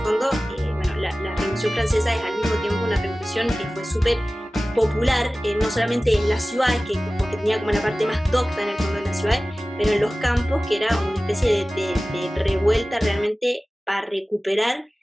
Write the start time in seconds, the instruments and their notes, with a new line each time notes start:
Already playing: tonewheel organ G#3 D4 F4, tenor saxophone A#4
0.05 closed hi-hat
0.31 fingered electric bass A#1, clean electric guitar F3 G#3 D4, tonewheel organ G#3 D4 F4, snare, closed hi-hat
0.57 fingered electric bass D2, tonewheel organ G#3 D4 F4, closed hi-hat
0.84 kick, closed hi-hat
1.10 tonewheel organ G#3 D4 F4, closed hi-hat
1.37 clean electric guitar F3 G#3 D4, muted fingered electric bass stroke, kick, snare, closed hi-hat
1.52 fingered electric bass A#2
1.64 tenor saxophone D5, closed hi-hat
1.78 fingered electric bass D2
1.90 fingered electric bass D#2, tonewheel organ F#3 C#4 F4, tenor saxophone A#4, kick, closed hi-hat
2.17 closed hi-hat
2.42 fingered electric bass D#2, tonewheel organ F#3 C#4 F4, clean electric guitar A#3 C#4 F#4, snare, closed hi-hat
2.69 fingered electric bass F#2, tonewheel organ F#3 C#4 F4, closed hi-hat
2.96 tenor saxophone F#4, kick, closed hi-hat
3.22 tonewheel organ F#3 C#4 F4, tenor saxophone G#4, closed hi-hat
3.48 clean electric guitar A#3 C#4 F#4, tenor saxophone F#4, muted fingered electric bass stroke, kick, snare, closed hi-hat
3.64 fingered electric bass D#3
3.76 tenor saxophone F4, closed hi-hat
3.91 fingered electric bass D#2
4.01 fingered electric bass A#1, tonewheel organ G#3 D4 F4, kick, closed hi-hat
4.28 closed hi-hat
4.54 fingered electric bass A#1, clean electric guitar F3 G#3 D4, tonewheel organ G#3 D4 F4, snare, closed hi-hat
4.81 fingered electric bass D2, tonewheel organ G#3 D4 F4, snare, closed hi-hat
5.08 kick, closed hi-hat
5.34 tonewheel organ G#3 D4 F4, closed hi-hat
5.60 clean electric guitar F3 G#3 D4, muted fingered electric bass stroke, kick, snare, closed hi-hat
5.76 fingered electric bass A#2
5.88 closed hi-hat
6.01 fingered electric bass D2
6.13 fingered electric bass D#2, tonewheel organ F#3 C#4 F4, kick, crash
6.40 closed hi-hat
6.66 fingered electric bass D#2, tonewheel organ F#3 C#4 F4, snare, closed hi-hat
6.93 fingered electric bass F#2, tonewheel organ F#3 C#4 F4, tenor saxophone D#4, closed hi-hat
7.10 tenor saxophone F#4
7.19 tenor saxophone D#4, kick, closed hi-hat
7.37 tenor saxophone D#4
7.46 tonewheel organ F#3 C#4 F4, tenor saxophone F#4, closed hi-hat
7.63 tenor saxophone D#4
7.72 tenor saxophone D#4, muted fingered electric bass stroke, kick, snare, closed hi-hat
7.87 fingered electric bass D#3, tenor saxophone F#4
7.99 tenor saxophone D#4, closed hi-hat
8.14 fingered electric bass D#2
8.25 fingered electric bass D#2, tonewheel organ F#3 C#4 F4, tenor saxophone D#4, kick, closed hi-hat
8.52 closed hi-hat
8.78 fingered electric bass D#2, tonewheel organ F#3 C#4 F4, snare, closed hi-hat
9.04 fingered electric bass F#2, tonewheel organ F#3 C#4 F4, closed hi-hat
9.31 kick, closed hi-hat
9.57 tonewheel organ F#3 C#4 F4, closed hi-hat
9.84 muted fingered electric bass stroke, kick, snare, closed hi-hat
9.98 fingered electric bass D#3
10.11 snare, closed hi-hat
10.24 fingered electric bass D#2
10.36 fingered electric bass D#2, tonewheel organ F#3 C#4 F4, kick, closed hi-hat
10.63 closed hi-hat
10.89 fingered electric bass D#2, tonewheel organ F#3 C#4 F4, tenor saxophone G#4, snare, closed hi-hat
11.15 fingered electric bass F#2, tonewheel organ F#3 C#4 F4, tenor saxophone F#4, closed hi-hat
11.33 tenor saxophone D#4
11.42 tenor saxophone C#4, kick, closed hi-hat
11.69 tonewheel organ F#3 C#4 F4, tenor saxophone D#4, closed hi-hat
11.95 muted fingered electric bass stroke, kick, snare, closed hi-hat
12.09 fingered electric bass D#3
12.22 snare, closed hi-hat
12.36 fingered electric bass D#2
12.47 fingered electric bass D#2, tonewheel organ F#3 C#4 F4, kick, closed hi-hat
12.74 kick, closed hi-hat
13.00 fingered electric bass D#2, tonewheel organ F#3 C#4 F4, tenor saxophone D#4, snare, closed hi-hat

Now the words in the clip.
fondo, eh, bueno, la, la, Revolución Francesa es al mismo tiempo una revolución que fue súper popular, eh, no solamente en las ciudades, que, porque tenía como la parte más docta en el fondo de las ciudades, pero en los campos, que era una especie de, de, de revuelta realmente para recuperar